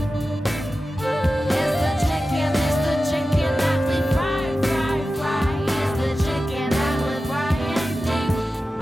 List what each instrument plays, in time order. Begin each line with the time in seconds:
Already playing: synth drone G2 D3, singing bowl D4
1.04 alto flute C5
1.13 alto flute D5
1.20 alto flute C5
1.45 alto flute C5
1.61 alto flute D5
1.75 alto flute F5
1.86 alto flute G5
1.98 alto flute F5
2.09 alto flute G5
2.21 alto flute G5
2.31 singing bowl C4
2.37 alto flute D5
3.41 alto flute C5
4.22 alto flute G4
6.67 singing bowl A#3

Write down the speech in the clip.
It's the chicken, it's the chicken that we fry, fry, fry. It's the chicken that.